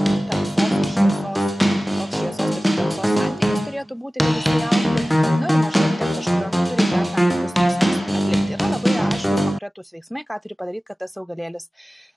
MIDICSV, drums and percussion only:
0, 0, Header, 1, 2, 480
1, 0, Start_track
1, 0, Tempo, 517241
1, 57, Time_signature, 4, 2, 24, 8
1, 8899, End_track
2, 0, Start_track
2, 0, Title_t, "Drums"
2, 57, Note_on_c, 9, 36, 115
2, 57, Note_on_c, 9, 42, 82
2, 149, Note_off_c, 9, 36, 0
2, 149, Note_off_c, 9, 42, 0
2, 296, Note_on_c, 9, 42, 71
2, 297, Note_on_c, 9, 36, 97
2, 389, Note_off_c, 9, 42, 0
2, 390, Note_off_c, 9, 36, 0
2, 415, Note_on_c, 9, 42, 56
2, 507, Note_off_c, 9, 42, 0
2, 535, Note_on_c, 9, 42, 77
2, 537, Note_on_c, 9, 38, 108
2, 628, Note_off_c, 9, 42, 0
2, 629, Note_off_c, 9, 38, 0
2, 776, Note_on_c, 9, 36, 91
2, 777, Note_on_c, 9, 42, 69
2, 869, Note_off_c, 9, 36, 0
2, 870, Note_off_c, 9, 42, 0
2, 897, Note_on_c, 9, 42, 59
2, 990, Note_off_c, 9, 42, 0
2, 1016, Note_on_c, 9, 42, 72
2, 1108, Note_off_c, 9, 42, 0
2, 1255, Note_on_c, 9, 42, 81
2, 1347, Note_off_c, 9, 42, 0
2, 1376, Note_on_c, 9, 42, 51
2, 1469, Note_off_c, 9, 42, 0
2, 1494, Note_on_c, 9, 38, 117
2, 1494, Note_on_c, 9, 39, 94
2, 1495, Note_on_c, 9, 42, 72
2, 1587, Note_off_c, 9, 38, 0
2, 1587, Note_off_c, 9, 39, 0
2, 1588, Note_off_c, 9, 42, 0
2, 1736, Note_on_c, 9, 46, 71
2, 1829, Note_off_c, 9, 46, 0
2, 1856, Note_on_c, 9, 42, 50
2, 1949, Note_off_c, 9, 42, 0
2, 1976, Note_on_c, 9, 42, 79
2, 2068, Note_off_c, 9, 42, 0
2, 2215, Note_on_c, 9, 42, 74
2, 2308, Note_off_c, 9, 42, 0
2, 2334, Note_on_c, 9, 42, 55
2, 2427, Note_off_c, 9, 42, 0
2, 2455, Note_on_c, 9, 42, 74
2, 2457, Note_on_c, 9, 38, 105
2, 2548, Note_off_c, 9, 42, 0
2, 2550, Note_off_c, 9, 38, 0
2, 2697, Note_on_c, 9, 42, 67
2, 2789, Note_off_c, 9, 42, 0
2, 2817, Note_on_c, 9, 42, 60
2, 2910, Note_off_c, 9, 42, 0
2, 2937, Note_on_c, 9, 42, 71
2, 3029, Note_off_c, 9, 42, 0
2, 3176, Note_on_c, 9, 42, 76
2, 3177, Note_on_c, 9, 36, 91
2, 3268, Note_off_c, 9, 42, 0
2, 3269, Note_off_c, 9, 36, 0
2, 3297, Note_on_c, 9, 42, 49
2, 3390, Note_off_c, 9, 42, 0
2, 3897, Note_on_c, 9, 36, 114
2, 3897, Note_on_c, 9, 49, 97
2, 3990, Note_off_c, 9, 36, 0
2, 3990, Note_off_c, 9, 49, 0
2, 4137, Note_on_c, 9, 42, 76
2, 4138, Note_on_c, 9, 36, 102
2, 4230, Note_off_c, 9, 42, 0
2, 4231, Note_off_c, 9, 36, 0
2, 4255, Note_on_c, 9, 42, 55
2, 4348, Note_off_c, 9, 42, 0
2, 4376, Note_on_c, 9, 42, 76
2, 4378, Note_on_c, 9, 38, 111
2, 4469, Note_off_c, 9, 42, 0
2, 4470, Note_off_c, 9, 38, 0
2, 4616, Note_on_c, 9, 36, 90
2, 4617, Note_on_c, 9, 42, 71
2, 4709, Note_off_c, 9, 36, 0
2, 4710, Note_off_c, 9, 42, 0
2, 4737, Note_on_c, 9, 42, 60
2, 4830, Note_off_c, 9, 42, 0
2, 4857, Note_on_c, 9, 42, 69
2, 4950, Note_off_c, 9, 42, 0
2, 5097, Note_on_c, 9, 42, 79
2, 5190, Note_off_c, 9, 42, 0
2, 5217, Note_on_c, 9, 42, 51
2, 5310, Note_off_c, 9, 42, 0
2, 5335, Note_on_c, 9, 38, 115
2, 5335, Note_on_c, 9, 39, 94
2, 5336, Note_on_c, 9, 42, 72
2, 5428, Note_off_c, 9, 38, 0
2, 5428, Note_off_c, 9, 39, 0
2, 5429, Note_off_c, 9, 42, 0
2, 5577, Note_on_c, 9, 46, 70
2, 5670, Note_off_c, 9, 46, 0
2, 5698, Note_on_c, 9, 42, 51
2, 5791, Note_off_c, 9, 42, 0
2, 5817, Note_on_c, 9, 42, 80
2, 5910, Note_off_c, 9, 42, 0
2, 6057, Note_on_c, 9, 42, 72
2, 6150, Note_off_c, 9, 42, 0
2, 6175, Note_on_c, 9, 42, 57
2, 6267, Note_off_c, 9, 42, 0
2, 6296, Note_on_c, 9, 42, 79
2, 6297, Note_on_c, 9, 38, 105
2, 6388, Note_off_c, 9, 42, 0
2, 6390, Note_off_c, 9, 38, 0
2, 6537, Note_on_c, 9, 42, 70
2, 6630, Note_off_c, 9, 42, 0
2, 6657, Note_on_c, 9, 42, 61
2, 6750, Note_off_c, 9, 42, 0
2, 6777, Note_on_c, 9, 42, 68
2, 6869, Note_off_c, 9, 42, 0
2, 7016, Note_on_c, 9, 42, 78
2, 7017, Note_on_c, 9, 36, 94
2, 7109, Note_off_c, 9, 42, 0
2, 7110, Note_off_c, 9, 36, 0
2, 7137, Note_on_c, 9, 42, 52
2, 7230, Note_off_c, 9, 42, 0
2, 7255, Note_on_c, 9, 38, 116
2, 7255, Note_on_c, 9, 39, 96
2, 7256, Note_on_c, 9, 42, 73
2, 7348, Note_off_c, 9, 38, 0
2, 7348, Note_off_c, 9, 39, 0
2, 7349, Note_off_c, 9, 42, 0
2, 7497, Note_on_c, 9, 46, 72
2, 7590, Note_off_c, 9, 46, 0
2, 7618, Note_on_c, 9, 42, 51
2, 7711, Note_off_c, 9, 42, 0
2, 7736, Note_on_c, 9, 42, 80
2, 7737, Note_on_c, 9, 36, 116
2, 7829, Note_off_c, 9, 42, 0
2, 7830, Note_off_c, 9, 36, 0
2, 7976, Note_on_c, 9, 42, 73
2, 7978, Note_on_c, 9, 36, 101
2, 8069, Note_off_c, 9, 42, 0
2, 8071, Note_off_c, 9, 36, 0
2, 8094, Note_on_c, 9, 42, 55
2, 8187, Note_off_c, 9, 42, 0
2, 8215, Note_on_c, 9, 42, 77
2, 8217, Note_on_c, 9, 38, 106
2, 8308, Note_off_c, 9, 42, 0
2, 8310, Note_off_c, 9, 38, 0
2, 8456, Note_on_c, 9, 36, 87
2, 8457, Note_on_c, 9, 42, 67
2, 8548, Note_off_c, 9, 36, 0
2, 8549, Note_off_c, 9, 42, 0
2, 8576, Note_on_c, 9, 42, 62
2, 8669, Note_off_c, 9, 42, 0
2, 8695, Note_on_c, 9, 42, 69
2, 8788, Note_off_c, 9, 42, 0
2, 8899, End_track
0, 0, End_of_file